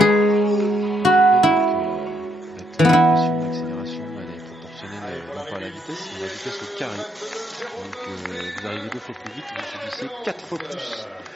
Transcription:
0.00 3.86 G#3 soft
0.00 0.51 G#4 medium
0.00 1.73 B4 medium
0.00 0.38 C#5 medium
0.51 0.63 G4 medium
0.63 1.05 F#4 medium
1.05 3.48 F#4 medium
1.43 2.89 E4 medium
2.79 9.42 E3 soft
2.85 8.13 B3 soft
2.89 2.93 E4 soft
2.93 7.77 E4 medium

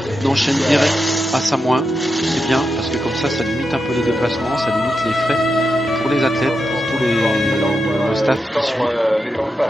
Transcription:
0.00 0.78 B3 soft
0.07 2.24 G#2 soft
0.45 1.84 E3 soft
0.79 1.47 B3 soft
0.79 1.47 E4 soft
0.79 1.52 E4 soft
1.14 3.25 G#3 soft
1.48 2.90 B3 soft
1.48 2.90 E4 soft
1.48 2.20 F#4 medium
1.85 2.24 E3 soft
2.21 4.45 E2 soft
2.21 2.90 G#4 medium
2.56 4.01 B2 soft
2.91 3.61 B3 soft
2.91 3.62 E4 soft
2.91 3.28 B4 medium
3.26 5.49 G#3 soft
3.26 3.64 C#5 medium
3.62 6.61 B3 soft
3.62 5.14 E4 soft
3.62 4.41 B4 medium
4.03 4.45 B2 soft
4.41 6.61 B1 soft
4.41 5.88 E5 medium
4.79 6.21 B2 soft
5.15 5.86 D4 soft
5.15 5.87 E4 soft
5.50 6.62 G#3 soft
5.87 6.62 D4 soft
5.87 7.31 E4 soft
5.87 6.60 D5 medium
6.23 6.62 B2 soft
6.58 8.36 C#2 soft
6.58 8.07 C#5 medium
6.95 8.36 C#3 soft
7.32 8.04 C#4 soft
7.32 8.05 E4 soft
7.68 8.36 A3 soft
8.05 8.36 C#4 soft
8.05 8.36 E4 soft
8.05 8.36 A4 medium

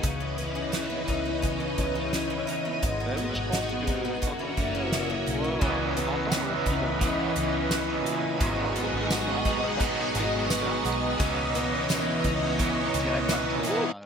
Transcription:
0.00 1.04 C#2 medium
0.00 0.11 G#2 medium
0.00 1.41 C#3 medium
0.00 2.80 E3 medium
0.00 0.11 F#3 soft
0.00 0.37 B3 medium
0.00 2.80 C#4 medium
0.00 0.23 D#4 medium
0.00 2.80 B4 medium
0.00 4.18 D#5 medium
0.00 kick loud
0.00 closed hi-hat medium
0.20 0.71 E3 soft
0.38 0.89 B3 medium
0.38 closed hi-hat soft
0.55 1.07 D#4 medium
0.72 1.59 E3 medium
0.72 snare loud
0.72 closed hi-hat medium
0.90 1.25 B3 medium
1.08 1.75 C#2 medium
1.08 1.95 D#4 medium
1.08 kick medium
1.08 closed hi-hat soft
1.25 1.77 B3 soft
1.42 2.89 C#3 medium
1.42 kick medium
1.42 closed hi-hat medium
1.60 2.12 E3 soft
1.78 2.45 C#2 medium
1.78 2.29 B3 medium
1.78 kick medium
1.78 closed hi-hat soft
1.95 2.46 D#4 medium
2.13 2.90 E3 medium
2.13 snare medium
2.13 closed hi-hat medium
2.30 2.64 B3 medium
2.47 2.89 D#4 medium
2.47 closed hi-hat soft
2.65 2.90 B3 soft
2.82 3.33 G#1 medium
2.82 4.21 G#2 medium
2.82 4.21 B3 medium
2.82 5.59 F#4 medium
2.82 4.21 G#4 medium
2.82 kick loud
2.82 closed hi-hat medium
3.00 4.29 F#3 soft
3.17 3.68 B3 medium
3.17 closed hi-hat soft
3.35 4.22 G#1 medium
3.35 3.86 D#4 medium
3.52 4.29 D#3 medium
3.52 snare medium
3.52 closed hi-hat medium
3.69 4.03 B3 soft
3.87 4.29 D#4 medium
3.87 kick medium
3.87 closed hi-hat soft
4.05 4.29 B3 medium
4.22 4.56 F#1 medium
4.22 5.69 F#2 medium
4.22 5.61 C#4 medium
4.22 5.61 A#4 medium
4.22 5.61 E5 medium
4.22 kick medium
4.22 closed hi-hat medium
4.39 6.31 E3 soft
4.57 5.24 F#1 medium
4.57 5.08 A#3 medium
4.57 kick medium
4.57 closed hi-hat soft
4.75 5.26 C#4 medium
4.92 5.60 C#3 medium
4.92 snare medium
4.92 closed hi-hat medium
5.10 5.43 A#3 medium
5.26 5.60 B1 medium
5.26 6.00 C#4 medium
5.26 closed hi-hat soft
5.44 5.69 A#3 soft
5.59 6.63 C#2 medium
5.59 6.98 C#3 medium
5.59 8.41 C#3 medium
5.59 7.01 E3 medium
5.59 8.39 E3 medium
5.59 8.39 C#4 medium
5.59 8.39 B4 medium
5.59 13.94 D#5 medium
5.59 kick loud
5.59 crash medium
5.65 7.04 B3 medium
5.65 7.05 D#4 medium
5.97 7.01 B3 medium
5.97 closed hi-hat medium
6.31 7.35 E3 medium
6.31 snare loud
6.31 closed hi-hat medium
6.31 tambourine medium
6.66 7.33 C#2 medium
6.66 9.45 D#4 medium
6.66 kick medium
6.66 closed hi-hat soft
6.99 8.40 C#3 medium
6.99 8.41 E3 medium
6.99 7.71 B3 medium
6.99 kick medium
6.99 closed hi-hat medium
7.05 8.44 B3 loud
7.05 8.46 D#4 medium
7.36 8.03 C#2 medium
7.36 8.05 E3 medium
7.36 closed hi-hat medium
7.71 8.75 B3 medium
7.71 snare loud
7.71 closed hi-hat medium
7.71 tambourine medium
8.06 8.48 E3 medium
8.06 closed hi-hat medium
8.38 8.90 G#1 loud
8.38 9.76 G#2 medium
8.38 11.20 G#2 medium
8.38 9.80 D#3 medium
8.38 13.94 B3 medium
8.38 11.17 F#4 medium
8.38 11.17 G#4 medium
8.38 kick loud
8.38 closed hi-hat medium
8.43 9.81 F#3 medium
8.43 9.84 B3 medium
8.43 9.86 D#4 loud
8.76 9.79 B3 medium
8.76 closed hi-hat soft
8.93 10.11 G#1 medium
9.10 10.14 F#3 medium
9.10 snare loud
9.10 closed hi-hat medium
9.10 tambourine medium
9.45 11.92 D#4 medium
9.45 kick medium
9.45 closed hi-hat soft
9.78 11.19 G#2 medium
9.78 11.17 D#3 medium
9.78 10.50 B3 medium
9.78 kick medium
9.78 closed hi-hat medium
9.82 11.20 F#3 medium
9.82 11.23 B3 medium
9.82 11.24 D#4 medium
10.15 10.82 G#1 medium
10.15 10.83 F#3 medium
10.15 closed hi-hat medium
10.50 11.55 B3 medium
10.50 snare loud
10.50 closed hi-hat medium
10.50 tambourine medium
10.85 11.18 B1 medium
10.85 11.27 F#3 medium
10.85 closed hi-hat medium
11.17 12.21 C#2 loud
11.17 12.57 C#3 medium
11.17 13.94 C#3 medium
11.17 13.94 E3 medium
11.17 12.59 E3 medium
11.17 13.94 C#5 medium
11.17 kick loud
11.17 closed hi-hat medium
11.24 12.61 B3 medium
11.24 12.61 D#4 loud
11.55 12.59 B3 medium
11.55 closed hi-hat medium
11.89 12.93 E3 medium
11.89 snare loud
11.89 closed hi-hat medium
11.89 tambourine medium
12.24 12.91 C#2 loud
12.24 13.94 D#4 medium
12.24 kick medium
12.24 closed hi-hat medium
12.58 13.64 C#3 medium
12.58 13.65 E3 medium
12.58 13.28 B3 medium
12.58 13.66 B3 medium
12.58 13.63 D#4 loud
12.58 kick medium
12.58 closed hi-hat medium
12.94 13.61 C#2 loud
12.94 13.62 E3 medium
12.94 closed hi-hat medium
13.28 13.94 B3 medium
13.28 snare loud
13.28 closed hi-hat medium
13.28 tambourine medium
13.63 13.94 E3 medium
13.63 13.94 B3 soft
13.63 13.94 D#4 medium
13.63 closed hi-hat medium
13.68 13.94 E3 soft

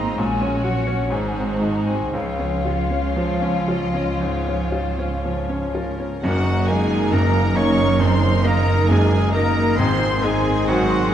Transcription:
0.00 0.14 G#1 soft
0.00 0.14 G#2 medium
0.00 0.20 G#3 soft
0.00 0.16 A#3 medium
0.00 0.14 C4 medium
0.00 0.21 C4 soft
0.00 0.21 D#4 soft
0.00 0.18 F4 medium
0.00 0.15 D#5 medium
0.00 0.18 A#5 medium
0.17 1.11 A#1 medium
0.17 1.08 A#2 medium
0.17 0.64 G#3 medium
0.17 1.11 C#4 medium
0.17 1.11 F#4 medium
0.17 1.11 C#5 medium
0.17 0.64 G#5 medium
0.41 0.78 C#4 soft
0.63 1.11 F#3 soft
0.63 1.02 F#4 soft
0.63 1.11 F#5 medium
0.87 1.11 C#4 soft
1.10 2.14 G#1 medium
1.10 2.10 G#2 medium
1.10 2.14 G#3 medium
1.10 2.13 D#4 soft
1.10 2.12 F#4 soft
1.10 2.14 C5 soft
1.10 1.20 G#5 medium
1.19 1.28 A#5 soft
1.28 1.37 G#5 soft
1.36 1.77 C4 soft
1.36 1.46 A#5 soft
1.46 1.55 G#5 soft
1.55 1.65 A#5 soft
1.62 2.04 D#4 soft
1.62 1.73 G#5 medium
1.73 1.83 A#5 soft
1.83 2.13 C4 soft
1.83 2.14 G#5 medium
2.13 4.16 C#2 medium
2.13 5.98 C#2 soft
2.13 5.74 F3 medium
2.13 5.98 C#4 soft
2.13 6.03 F4 medium
2.13 3.05 C#5 soft
2.13 5.70 F5 medium
2.39 2.81 C#4 soft
2.65 3.07 F4 soft
2.90 3.32 C#4 soft
3.16 3.58 F3 soft
3.16 3.66 C#5 medium
3.42 3.84 C#4 soft
3.68 4.10 F4 soft
3.68 4.20 D#5 medium
3.94 4.36 C#4 soft
4.20 4.61 G#2 soft
4.20 4.71 C#5 medium
4.47 4.87 C#4 soft
4.70 5.13 F4 soft
4.70 5.22 C5 medium
4.99 5.39 C#4 soft
5.22 5.65 F3 soft
5.22 5.74 C#5 medium
5.49 5.90 C#4 soft
5.73 6.14 F4 soft
5.73 6.23 A#4 soft
6.00 6.23 C#4 soft
6.22 9.75 F#1 medium
6.22 6.67 F#1 medium
6.22 6.67 F#2 medium
6.22 9.75 F#2 medium
6.22 9.75 D#3 medium
6.22 6.65 F#3 medium
6.22 9.75 A#3 medium
6.22 6.45 A#3 medium
6.22 9.75 D#4 medium
6.22 6.69 F#4 medium
6.22 6.71 F#4 medium
6.22 9.76 A#4 medium
6.22 6.64 F#5 medium
6.22 9.51 A#5 medium
6.47 6.69 D#4 medium
6.67 7.13 G#3 medium
6.67 7.08 A#3 soft
6.67 6.91 A#3 medium
6.67 7.08 D#4 soft
6.67 7.14 G#4 medium
6.67 7.12 G#5 medium
6.91 7.13 D#4 medium
7.12 7.55 F#1 medium
7.12 7.55 F#2 medium
7.12 7.57 A#3 medium
7.12 7.35 A#3 medium
7.12 7.58 A#4 medium
7.12 7.56 A#5 medium
7.35 7.56 D#4 medium
7.56 7.96 A#3 soft
7.56 7.79 A#3 medium
7.56 8.00 C#4 medium
7.56 7.96 D#4 medium
7.56 8.01 C#5 medium
7.56 8.02 C#5 medium
7.56 8.00 C#6 medium
7.79 8.01 D#4 soft
7.99 8.43 F#1 medium
7.99 8.43 F#2 medium
7.99 8.22 A#3 medium
7.99 8.45 C4 medium
7.99 8.45 C5 medium
7.99 8.47 C5 medium
7.99 8.45 C6 medium
8.24 8.46 D#4 medium
8.44 8.85 A#3 soft
8.44 8.90 A#3 medium
8.44 8.68 A#3 medium
8.44 8.85 D#4 medium
8.44 8.88 A#4 medium
8.44 8.89 A#4 medium
8.44 8.89 A#5 medium
8.68 8.90 D#4 medium
8.89 9.33 F#1 medium
8.89 9.33 F#2 medium
8.89 9.34 G#3 medium
8.89 9.12 A#3 medium
8.89 9.32 G#4 medium
8.89 9.36 G#4 medium
8.89 9.34 G#5 medium
9.12 9.34 D#4 medium
9.33 9.79 A#3 medium
9.33 9.75 A#3 soft
9.33 9.57 A#3 medium
9.33 9.76 D#4 medium
9.33 9.79 A#4 medium
9.33 9.80 A#4 medium
9.33 9.77 A#5 medium
9.57 9.79 D#4 medium
9.77 11.14 G#1 medium
9.77 10.22 G#1 medium
9.77 11.14 G#2 medium
9.77 11.09 G#2 medium
9.77 10.22 G#2 medium
9.77 11.14 D#3 medium
9.77 10.00 G#3 medium
9.77 11.14 C4 medium
9.77 10.23 C4 medium
9.77 11.14 D#4 medium
9.77 11.14 G#4 medium
9.77 10.24 C5 medium
9.77 10.25 C5 medium
9.77 10.23 C6 medium
9.77 11.14 C6 medium
10.01 10.23 C4 medium
10.23 10.68 G#3 medium
10.23 10.64 G#3 medium
10.23 10.64 C4 soft
10.23 10.46 D#4 medium
10.23 10.64 D#4 soft
10.23 10.66 G#4 medium
10.23 10.67 G#4 medium
10.23 10.68 G#5 medium
10.46 10.68 C4 medium
10.67 11.12 G#1 medium
10.67 11.12 G#2 medium
10.67 11.13 F#3 medium
10.67 10.90 G#3 medium
10.67 11.11 F#4 medium
10.67 11.14 F#4 medium
10.67 11.13 F#5 medium
10.89 11.12 C4 medium

